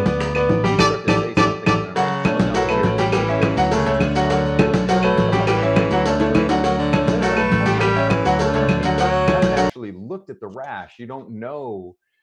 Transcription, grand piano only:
0.06 B3 B4 D5
0.35 B3 B4 D5
0.64 G3 G4 G5
0.79 G4 A4 D5
1.08 G4 A4 D5
1.38 G4 A4 D5
1.66 G4 A4 D5
1.96 F#3 F#4 F#5
2.25 A3 A4 C#5
2.54 F#3 F#4 F#5
2.69 A3 A4 B4
2.99 G3 G4 G5
3.13 G3 G4 G5
3.28 C#4 C#5 E5
3.57 F#3 F#4 F#5
3.72 A3 A4 C#5
3.86 A3 A4 C#5
4.15 F#3 F#4 F#5
4.30 F#3 F#4 F#5
4.59 A3 A4 C#5
4.89 F#3 F#4 F#5
5.03 A3 A4 B4
5.32 G3 G4 G5
5.47 G3 G4 G5
5.62 C#4 C#5 E5
5.92 F#3 F#4 F#5
6.07 A3 A4 C#5
6.21 A3 A4 C#5
6.50 F#3 F#4 F#5
6.64 F#3 F#4 F#5
6.93 A3 A4 C#5
7.22 F#3 F#4 F#5
7.37 A3 A4 B4
7.66 G3 G4 G5
7.81 G3 G4 G5
7.96 C#4 C#5 E5
8.25 F#3 F#4 F#5
8.40 A3 A4 C#5
8.55 A3 A4 C#5
8.85 F#3 F#4 F#5
8.99 F#3 F#4 F#5
9.28 A3 A4 C#5
9.56 F#3 F#4 F#5

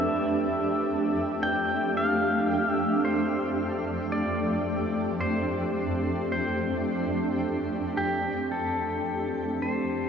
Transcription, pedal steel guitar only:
Already playing: E5
1.43 G5
1.97 F5
2.70 E5
3.05 C5
4.12 D5
5.21 C5
6.32 C5
7.97 G4
8.52 A4
9.62 C5

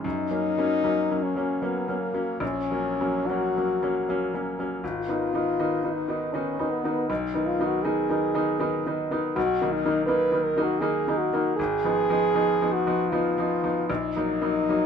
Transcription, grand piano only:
0.04 F#2
0.31 F#3 A#3 C#4
0.58 F#3 A#3 C#4
0.84 F#3 A#3 C#4
1.10 F#3 A#3 C#4
1.36 F#3 A#3 C#4
1.62 F#3 A#3 C#4
1.88 F#3 A#3 C#4
2.13 F#3 A#3 C#4
2.40 A#1
2.71 F#3 A#3 C#4
3.01 F#3 A#3 C#4
3.30 F#3 A#3 C#4
3.57 F#3 A#3 C#4
3.83 F#3 A#3 C#4
4.09 F#3 A#3 C#4
4.34 F#3 A#3 C#4
4.59 F#3 A#3 C#4
4.84 G#1
5.08 D#3 B3 D#4
5.34 D#3 B3 D#4
5.59 D#3 B3 D#4
5.83 D#3 B3 D#4
6.08 D#3 B3 D#4
6.34 D#3 B3 D#4
6.59 D#3 B3 D#4
6.84 D#3 B3 D#4
7.10 B1
7.34 D#3 B3 D#4
7.60 D#3 B3 D#4
7.84 D#3 B3 D#4
8.09 D#3 B3 D#4
8.34 D#3 B3 D#4
8.60 D#3 B3 D#4
8.86 D#3 B3 D#4
9.11 D#3 B3 D#4
9.36 B1
9.62 D#3 A#3 D#4
9.85 D#3 A#3 D#4
10.08 D#3 A#3 D#4
10.32 D#3 A#3 D#4
10.57 D#3 A#3 D#4
10.81 D#3 A#3 D#4
11.08 D#3 A#3 D#4
11.33 D#3 A#3 D#4
11.59 G#1
11.84 F3 B3 D#4
12.10 F3 B3 D#4
12.35 F3 B3 D#4
12.61 F3 B3 D#4
12.87 F3 B3 D#4
13.12 F3 B3 D#4
13.38 F3 B3 D#4
13.63 F3 B3 D#4
13.90 A#1
14.16 F#3 A#3 D#4
14.41 F#3 A#3 D#4
14.69 F#3 A#3 D#4

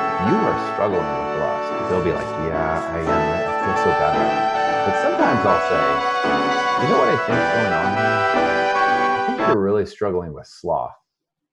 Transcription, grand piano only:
Already playing: E1 E2 C#3 E3 A3 E4
0.37 A1 A2 C#3 E3 A3 E4
0.88 D2 D3 F#3 A3 E4
1.69 A1 A2 D3 F#3 A3 E4
2.52 D2 D3 F#3 A3 E4
3.06 D2 D3 E3 A3 E4
3.61 A1 A2 D3 E3 A3 E4
4.13 D2 D3 E3 A3 E4
4.67 A1 A2 D3 E3 A3 E4
4.99 B1
5.06 C2
5.12 C#2
5.18 D2 C#3 D3 F#3 B3 D4
5.71 D2 C#3 D3 F#3 B3 D4
6.24 D2 C#3 D3 F#3 B3 D4
6.77 D2 C#3 D3 F#3 B3 D4
7.29 E2 D3 E3 G3 B3 E4
7.81 B1 B2 D3 G3 B3 E4
8.34 E2 D3 E3 G3 B3 E4
8.86 B1 B2 D3 G3 B3 E4
9.38 A1 A2 C#3 E3 A3 E4

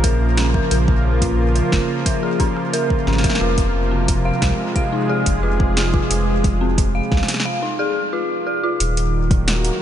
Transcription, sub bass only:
Already playing: A#1
0.71 A#1
1.72 F1
3.07 G#1
3.41 F1
4.42 C2
5.26 F1
6.11 F1
7.12 C2
8.80 D#1

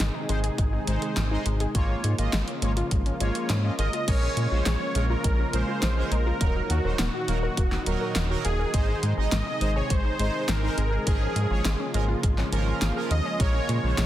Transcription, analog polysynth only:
0.29 G#3 D#4 C5
0.87 G#3 D#4 C5
1.31 G#3 D#4 C5
1.75 A#3 F4 C#5
2.18 A#3 F4 D#5
2.62 A#3 F4 C#5
3.20 A#3 F4 C#5
3.64 A#3 F4 D#5
3.79 A#3 F4 A#4
4.08 G#3 C#4 A#4
4.51 G#3 C#4 C5
4.95 G#3 C#4 A#4
5.53 G#3 C#4 A#4
5.97 G#3 C#4 A#4
6.41 F#3 D#4 A#4
6.84 F#3 D#4 C5
7.28 F#3 D#4 A#4
7.86 F#3 D#4 A#4
8.30 F#3 D#4 A#4
8.74 G#3 D#4 C5
9.17 G#3 D#4 D#5
9.61 G#3 D#4 C5
10.19 G#3 D#4 C5
10.63 G#3 D#4 C5
11.07 F3 C#4 A#4
11.51 F3 C#4 C#5
11.94 F3 C#4 A#4
12.52 F3 C#4 A#4
12.96 F3 C#4 A#4
13.40 G#3 C#4 A#4
13.83 G#3 C#4 C5

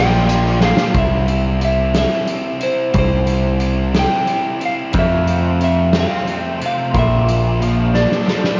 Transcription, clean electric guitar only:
Already playing: D5 G5
0.65 F5
0.98 E5
1.65 E5
1.98 E5
2.63 C5
2.98 C5
3.99 G5
4.66 F5
4.99 E5
5.64 E5
6.00 F5
6.42 E5
6.66 F5
6.99 E5
7.95 D5

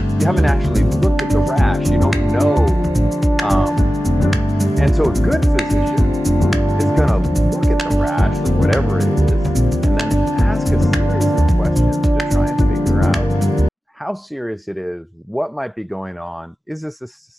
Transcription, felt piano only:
Already playing: D3 G3 A3 D4
1.57 D3 G3 A3 F4
1.99 D3 G3 A3
2.04 F4
3.77 D3 G3 A3 D4
4.20 D3 G3 A3 D4
5.97 D3 G3 A3 F4
6.40 D3 G3 A3 F4
8.17 D3 F3 A#3 D4
8.60 D3 F3 A#3 D4
10.38 D3 F3 A#3 F4
10.81 D3 F3 A#3
10.85 F4
12.58 D3 F3 A#3 D4
13.01 D3 F3 A#3 D4

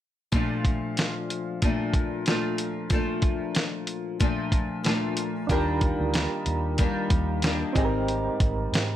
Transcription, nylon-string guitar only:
0.32 A#2 F3 A3 D4
1.62 A#2 F3 A3 D4
2.26 A#2 F3 A3 D4
2.90 A#2 F3 A3 D4
4.20 A#2 F3 A3 D4
4.84 A#2 F3 A3 D4
5.49 D#3 G3 A#3 D4
6.14 D#3 G3 A#3 D4
6.78 D#3 G3 A#3 D4
7.43 D#3 G3 A#3 D4
7.75 G#2 G3 C4 D#4

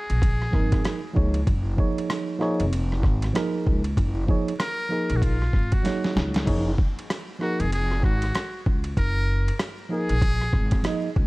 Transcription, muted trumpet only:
Already playing: G#4
4.61 A#4
5.16 F#4
5.23 F4
5.73 F#4
7.42 F#4
7.61 G#4
7.73 G#4
8.05 F#4
8.98 A#4
9.92 G#4

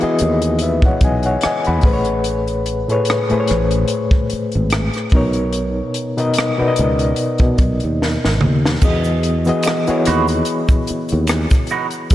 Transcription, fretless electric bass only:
0.03 muted fretless electric bass stroke
0.21 D#2
1.02 B1
1.45 muted fretless electric bass stroke
1.68 E2
1.84 A1
3.32 muted fretless electric bass stroke
3.51 A1
4.33 muted fretless electric bass stroke
4.55 G#1
5.13 B1
6.61 muted fretless electric bass stroke
6.79 C#2
7.41 B2
7.60 B1
7.84 D#2
8.25 G#1
8.44 D#2
8.83 E2
9.88 muted fretless electric bass stroke
10.07 D#2
10.90 muted fretless electric bass stroke
11.12 D#2

